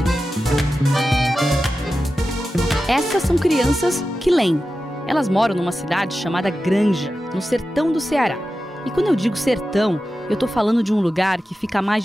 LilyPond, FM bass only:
\new Staff \with { instrumentName = "FM bass" } { \clef bass \time 4/4 \key b \minor \tempo 4 = 113 b,,8 r16 b,,16 b,,8 r8 b,8 r16 cis,16 b,,8 cis,8 | fis,,8 r16 fis,,16 fis,,8 r8 fis,8 r16 cis,16 r4 | r1 | r1 |
r1 | }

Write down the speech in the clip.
Essas são crianças que leem. Elas moram numa cidade chamada Granja, no sertão do Ceará. E quando eu digo sertão, eu estou falando de um lugar que fica a mais